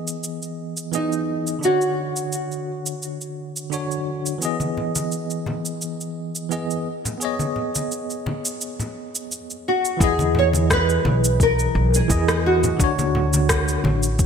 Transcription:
0.00 0.88 E3 medium
0.00 0.89 B3 medium
0.00 0.90 G#4 medium
0.00 0.91 D#5 medium
0.08 shaker medium
0.24 shaker soft
0.42 shaker soft
0.77 shaker medium
0.91 1.13 E3 medium
0.91 1.14 B3 medium
0.91 1.60 D#4 medium
0.91 1.14 G#4 medium
0.91 1.15 D#5 medium
0.91 shaker soft
1.12 shaker soft
1.47 shaker medium
1.59 3.67 D3 medium
1.59 3.68 D4 medium
1.63 3.69 F#4 medium
1.63 4.04 F#4 medium
1.63 3.70 C#5 medium
1.63 shaker soft
1.81 shaker soft
2.16 shaker medium
2.32 shaker soft
2.52 shaker soft
2.86 shaker medium
3.02 shaker soft
3.21 shaker soft
3.56 shaker medium
3.70 3.92 D3 medium
3.70 3.92 D4 medium
3.70 3.93 F#4 medium
3.70 3.94 C#5 medium
3.70 shaker soft
3.91 shaker soft
4.26 shaker medium
4.38 6.46 E3 medium
4.38 6.47 B3 medium
4.38 shaker medium
4.43 6.48 G#4 medium
4.43 6.49 D#5 medium
4.60 high conga medium
4.60 shaker soft
4.77 low conga medium
4.95 high conga medium
4.95 shaker medium
5.12 shaker soft
5.30 shaker soft
5.46 high conga medium
5.46 low conga medium
5.65 shaker medium
5.82 shaker soft
6.01 shaker soft
6.35 shaker medium
6.49 6.71 E3 medium
6.49 6.72 B3 medium
6.49 6.72 G#4 medium
6.49 6.73 D#5 medium
6.49 shaker soft
6.71 shaker soft
7.05 low conga medium
7.05 shaker medium
7.18 9.25 B3 medium
7.18 9.26 G#4 medium
7.18 shaker medium
7.23 9.27 C#5 medium
7.23 9.29 D#5 medium
7.39 high conga loud
7.39 shaker soft
7.56 low conga medium
7.75 high conga medium
7.75 shaker medium
7.92 shaker medium
8.10 shaker soft
8.26 high conga medium
8.26 low conga medium
8.45 shaker medium
8.61 shaker medium
8.80 low conga medium
8.80 shaker soft
9.15 shaker medium
9.32 shaker medium
9.50 shaker soft
9.68 9.99 F#4 medium
9.85 shaker medium
9.97 10.97 E2 medium
9.97 12.04 E3 medium
9.97 12.05 E4 medium
9.97 kick loud
10.01 12.06 G#4 medium
10.01 10.38 G#4 loud
10.01 12.08 D#5 medium
10.01 shaker medium
10.19 high conga medium
10.19 shaker soft
10.35 10.48 C#5 loud
10.35 low conga medium
10.53 high conga medium
10.53 shaker medium
10.70 11.42 B4 loud
10.70 kick loud
10.70 cross-stick medium
10.70 shaker medium
10.89 shaker soft
11.05 11.66 B1 medium
11.05 high conga loud
11.05 low conga medium
11.24 shaker medium
11.40 11.96 A#4 loud
11.40 kick loud
11.40 shaker medium
11.59 shaker soft
11.75 11.99 B1 medium
11.94 12.42 G#4 medium
11.94 shaker medium
12.08 12.71 E2 medium
12.08 12.29 E3 medium
12.08 12.30 E4 medium
12.08 12.31 G#4 medium
12.08 12.31 D#5 medium
12.08 kick loud
12.08 shaker medium
12.28 cross-stick medium
12.28 shaker soft
12.46 13.46 F#4 medium
12.64 low conga medium
12.64 shaker medium
12.77 13.76 D2 loud
12.77 14.25 D3 medium
12.77 14.25 D4 medium
12.77 kick loud
12.77 shaker medium
12.81 14.25 F#4 medium
12.81 14.25 C#5 medium
12.99 high conga loud
12.99 shaker soft
13.15 low conga medium
13.33 high conga medium
13.33 shaker medium
13.49 kick loud
13.49 cross-stick medium
13.49 shaker medium
13.68 shaker soft
13.84 14.25 A1 medium
13.84 high conga loud
13.84 low conga medium
14.03 shaker medium
14.19 kick loud
14.19 shaker medium

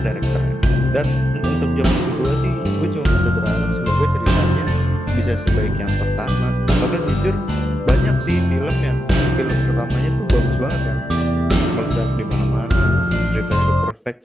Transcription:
0.00 0.23 C3 medium
0.00 1.84 E3 soft
0.00 3.01 G3 medium
0.00 0.23 A3 medium
0.00 1.44 E4 soft
0.00 3.01 E4 medium
0.00 1.04 G4 medium
0.00 5.43 A4 medium
0.00 5.43 C5 medium
0.00 0.63 A6 medium
0.22 0.49 C2 medium
0.22 1.03 A3 soft
0.22 closed hi-hat soft
0.63 0.90 C2 medium
0.63 2.65 C3 soft
0.63 1.02 G6 medium
0.63 kick medium
0.63 closed hi-hat medium
1.03 1.30 C2 medium
1.03 2.64 A3 medium
1.03 1.44 G6 soft
1.03 closed hi-hat soft
1.43 1.97 E2 medium
1.43 3.05 G4 medium
1.43 1.84 D6 medium
1.43 closed hi-hat soft
1.84 3.05 E4 medium
1.84 2.24 E6 medium
1.84 kick medium
1.84 snare medium
1.84 closed hi-hat medium
2.24 2.51 C2 medium
2.24 3.05 E3 soft
2.24 3.05 E6 medium
2.24 closed hi-hat soft
2.65 2.92 G2 medium
2.65 3.05 A3 medium
2.65 closed hi-hat soft
3.05 3.32 F1 medium
3.05 5.07 F3 medium
3.05 7.85 F3 medium
3.05 7.85 D4 medium
3.05 3.86 F6 medium
3.05 kick medium
3.05 closed hi-hat medium
3.46 3.72 A1 medium
3.46 5.06 D4 medium
3.46 closed hi-hat medium
3.86 4.13 F1 medium
3.86 5.47 C5 medium
3.86 closed hi-hat medium
4.26 4.53 F1 medium
4.26 5.48 A4 medium
4.26 4.66 G6 medium
4.26 kick medium
4.26 snare medium
4.26 closed hi-hat medium
4.67 4.93 F1 medium
4.67 5.48 A3 soft
4.67 5.47 A6 medium
4.67 closed hi-hat soft
5.07 5.34 F#1 medium
5.07 5.47 D4 medium
5.07 closed hi-hat soft
5.47 5.74 G1 medium
5.47 7.08 G3 medium
5.47 7.86 G4 medium
5.47 7.86 B4 medium
5.47 5.86 G6 medium
5.47 kick medium
5.47 closed hi-hat medium
5.87 6.14 G1 medium
5.87 7.47 D4 medium
5.87 6.28 G6 medium
5.87 closed hi-hat soft
6.27 6.81 B1 medium
6.27 7.89 B4 medium
6.27 6.68 D6 medium
6.27 closed hi-hat soft
6.68 7.89 F4 medium
6.68 7.07 E6 medium
6.68 kick medium
6.68 snare medium
6.68 closed hi-hat medium
7.08 7.35 G1 medium
7.08 8.32 G3 medium
7.08 7.88 E6 medium
7.08 closed hi-hat soft
7.48 7.75 D2 medium
7.48 7.89 D4 soft
7.48 closed hi-hat soft
7.88 8.15 C2 medium
7.88 9.90 C3 soft
7.88 13.90 A3 medium
7.88 12.67 E4 medium
7.88 12.67 G4 medium
7.88 10.28 C5 medium
7.88 8.69 G6 medium
7.88 kick medium
7.88 closed hi-hat medium
8.29 8.56 F2 medium
8.29 9.89 A3 medium
8.29 closed hi-hat soft
8.69 8.96 C2 medium
8.69 10.70 G4 medium
8.69 closed hi-hat soft
9.09 9.36 C2 medium
9.09 11.10 E4 medium
9.09 9.50 G6 medium
9.09 kick medium
9.09 snare medium
9.09 closed hi-hat medium
9.49 9.76 C2 medium
9.49 11.51 E3 medium
9.49 10.30 A6 medium
9.49 closed hi-hat medium
9.90 10.17 C2 medium
9.90 10.69 A3 soft
9.90 closed hi-hat medium
10.29 10.56 C2 medium
10.29 12.31 C3 medium
10.29 12.68 D5 medium
10.29 10.69 G6 medium
10.29 kick medium
10.29 closed hi-hat medium
10.70 10.97 C2 medium
10.70 12.30 A3 medium
10.70 11.10 G6 medium
10.70 closed hi-hat medium
11.10 11.63 E2 medium
11.10 12.71 G4 medium
11.10 11.50 D6 medium
11.10 closed hi-hat medium
11.50 12.71 E4 medium
11.50 11.89 E6 medium
11.50 kick medium
11.50 snare medium
11.50 closed hi-hat medium
11.90 12.17 C2 medium
11.90 12.71 E3 medium
11.90 12.71 E6 medium
11.90 closed hi-hat medium
12.31 12.58 C2 medium
12.31 12.71 A3 medium
12.31 closed hi-hat medium
12.70 12.97 F1 medium
12.70 13.90 F3 medium
12.70 13.90 D4 medium
12.70 13.90 F4 medium
12.70 13.90 C5 medium
12.70 13.51 F6 medium
12.70 kick medium
12.70 closed hi-hat medium
13.11 13.38 A1 medium
13.11 13.90 D4 medium
13.11 closed hi-hat medium
13.51 13.78 F1 medium
13.51 13.90 C5 medium
13.51 closed hi-hat medium

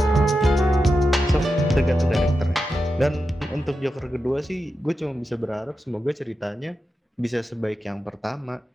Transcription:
0.00 0.24 C#2 medium
0.00 0.56 G#4 medium
0.00 shaker soft
0.16 low conga medium
0.16 shaker soft
0.28 shaker medium
0.41 0.81 C#2 medium
0.41 1.38 C#3 medium
0.41 1.38 G#3 medium
0.41 1.39 F4 medium
0.41 kick medium
0.41 shaker soft
0.45 1.40 B4 medium
0.45 1.40 F5 medium
0.57 0.87 F#4 medium
0.57 shaker soft
0.73 shaker soft
0.85 1.24 C#2 medium
0.85 1.42 F4 medium
0.85 kick medium
0.85 low conga medium
0.85 shaker medium
1.01 shaker soft
1.14 clap medium
1.14 shaker soft
1.29 1.39 C#2 medium
1.29 kick loud
1.29 shaker soft
1.39 2.10 E3 medium
1.39 2.10 B3 medium
1.39 2.11 F#4 medium
1.39 shaker medium
1.44 2.12 A4 medium
1.44 2.12 D5 medium
1.58 low conga medium
1.58 shaker soft
1.70 2.10 E2 medium
1.70 kick loud
1.70 shaker soft
1.87 shaker soft
1.99 shaker medium
2.13 2.52 E2 medium
2.13 2.25 E3 medium
2.13 2.26 B3 medium
2.13 2.26 F#4 medium
2.13 2.26 A4 medium
2.13 2.27 D5 loud
2.13 kick loud
2.13 shaker soft
2.28 low conga medium
2.28 shaker soft
2.44 shaker soft
2.56 clap medium
2.56 shaker medium
2.70 3.09 E2 medium
2.70 3.66 E3 medium
2.70 3.67 B3 medium
2.70 3.67 F#4 medium
2.70 3.68 A4 medium
2.70 kick medium
2.70 shaker soft
2.75 3.68 D5 medium
2.85 shaker soft
3.01 low conga medium
3.01 shaker soft
3.14 3.53 E2 medium
3.14 shaker medium
3.29 kick loud
3.29 shaker soft
3.42 clap medium
3.42 shaker soft
3.58 3.68 E2 medium
3.58 shaker soft
3.67 4.38 D3 medium
3.67 4.38 A3 medium
3.67 4.39 E4 medium
3.67 low conga medium
3.67 shaker medium
3.71 4.40 F#4 medium
3.71 4.41 C#5 medium
3.87 shaker soft
3.99 4.38 D2 medium
3.99 kick loud
3.99 shaker soft
4.16 shaker soft
4.28 shaker medium
4.42 4.81 D2 medium
4.42 4.54 D3 medium
4.42 4.54 A3 medium
4.42 4.54 E4 medium
4.42 4.55 F#4 medium
4.42 4.55 C#5 medium
4.42 kick loud
4.42 low conga medium
4.42 shaker soft
4.57 shaker soft
4.72 shaker soft
4.85 shaker medium
4.99 5.38 D2 medium
4.99 5.38 D3 medium
4.99 5.39 A3 medium
4.99 5.39 E4 medium
4.99 5.39 F#4 medium
4.99 5.40 D5 medium
4.99 kick medium
4.99 shaker soft
5.14 low conga medium
5.14 shaker soft
5.30 shaker soft
5.39 5.81 D2 medium
5.39 6.09 D3 medium
5.39 6.10 A3 medium
5.39 6.11 E4 medium
5.39 kick medium
5.39 shaker medium
5.43 6.11 F#4 medium
5.43 6.12 E5 medium
5.58 shaker soft
5.71 clap medium
5.86 5.96 A1 medium
5.86 kick loud
5.86 low conga medium
5.86 shaker soft
6.00 shaker medium
6.13 6.25 D3 medium
6.13 6.25 A3 medium
6.13 6.26 E4 medium
6.13 6.26 F#4 medium
6.13 6.26 B4 medium

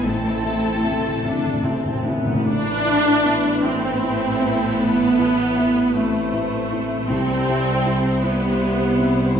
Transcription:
0.00 2.21 A1 medium
0.00 2.45 A2 medium
0.00 0.43 A2 medium
0.00 2.06 A3 medium
0.00 1.17 C4 medium
0.00 0.63 E4 soft
0.00 1.14 E4 medium
0.00 2.06 A4 medium
0.00 0.82 E5 medium
0.00 2.05 A5 medium
0.00 1.44 E6 medium
0.11 0.18 A2 soft
0.20 0.26 A2 soft
0.20 2.25 E3 soft
0.27 0.35 A2 soft
0.36 0.43 A2 soft
0.43 0.51 A2 soft
0.43 2.05 C4 soft
0.43 0.80 E4 soft
0.43 0.80 E5 soft
0.59 0.66 A2 soft
0.64 0.74 A2 soft
0.64 4.54 E4 soft
0.75 0.82 A2 soft
0.83 0.90 A2 soft
0.83 1.20 C4 soft
0.83 1.21 E4 soft
0.83 1.23 E5 soft
0.83 1.21 E5 soft
0.91 0.98 A2 medium
0.99 1.06 A2 medium
1.04 4.94 A4 soft
1.08 1.14 A2 medium
1.15 1.22 A2 medium
1.23 1.29 A2 medium
1.23 1.61 C4 soft
1.23 1.62 D4 medium
1.23 1.61 E4 soft
1.23 1.64 E5 soft
1.23 1.61 E5 soft
1.30 1.37 A2 medium
1.38 1.45 A2 medium
1.45 1.52 A2 medium
1.45 5.35 E6 soft
1.54 1.61 A2 medium
1.62 1.69 A2 medium
1.62 2.06 C4 medium
1.62 2.02 E4 soft
1.62 3.64 E5 soft
1.62 2.02 E5 soft
1.70 1.76 A2 medium
1.77 1.84 A2 medium
1.85 1.92 A2 medium
1.93 2.00 A2 medium
2.01 2.08 A2 medium
2.06 2.16 A2 medium
2.06 2.46 B3 medium
2.06 2.42 C4 soft
2.06 5.96 C4 soft
2.06 2.42 E4 soft
2.06 2.42 E5 soft
2.17 2.24 A2 medium
2.25 2.32 A2 loud
2.25 2.49 E3 soft
2.33 2.40 A2 loud
2.46 7.05 A1 medium
2.46 2.84 A2 medium
2.46 7.05 A2 medium
2.46 4.79 A2 medium
2.46 7.05 E3 medium
2.46 3.61 D4 loud
2.46 7.04 E4 medium
2.46 7.05 E4 medium
2.46 7.04 B4 medium
2.85 5.18 E3 soft
2.85 3.21 E4 soft
2.85 3.21 E5 soft
3.25 7.12 A3 soft
3.25 3.61 B3 soft
3.25 3.61 E4 soft
3.25 3.61 E5 soft
3.65 3.99 B3 soft
3.65 4.81 C4 medium
3.65 4.00 E4 soft
3.65 5.91 A4 medium
3.65 4.42 E5 soft
3.65 4.00 E5 soft
4.03 4.38 E4 soft
4.03 4.38 E5 soft
4.40 4.75 B3 soft
4.40 4.76 E4 soft
4.40 4.76 E5 soft
4.40 5.94 E5 medium
4.80 5.17 A2 medium
4.80 7.12 A2 medium
4.80 5.95 B3 medium
5.19 7.12 E3 soft
5.19 5.53 E4 soft
5.19 5.53 E5 soft
5.57 5.91 B3 soft
5.57 5.92 E4 soft
5.57 5.92 E5 soft
5.94 7.06 A3 medium
5.94 6.29 C4 soft
5.94 6.29 E4 soft
5.94 7.06 C5 medium
5.94 6.70 E5 soft
5.94 6.30 E5 soft
6.34 6.67 E4 soft
6.34 6.67 E5 soft
6.71 7.06 C4 soft
6.71 7.06 E4 soft
6.71 8.22 E5 soft
6.71 7.06 E5 soft
7.08 9.39 C2 medium
7.08 7.46 C2 medium
7.08 9.34 C3 medium
7.08 9.39 C3 medium
7.08 9.39 G3 medium
7.08 8.23 C4 medium
7.08 9.39 E4 medium
7.08 9.39 G4 medium
7.08 8.22 A4 medium
7.08 9.39 C5 medium
7.46 9.39 G3 soft
7.46 7.82 E4 soft
7.46 7.82 E5 soft
7.85 9.39 C4 soft
7.85 8.19 C4 soft
7.85 8.19 E4 soft
7.85 8.19 E5 soft
8.22 9.35 B3 medium
8.22 8.56 C4 soft
8.22 8.57 E4 soft
8.22 8.60 G4 medium
8.22 8.96 E5 soft
8.22 8.57 E5 soft
8.59 8.97 F4 medium
8.59 9.39 G4 soft
8.59 8.94 G4 soft
8.59 8.94 E5 soft
8.98 9.32 C4 soft
8.98 9.39 E4 medium
8.98 9.32 E4 soft
8.98 9.39 E5 soft
8.98 9.32 E5 soft
9.35 9.39 C2 medium
9.35 9.39 C3 medium
9.35 9.39 A3 medium

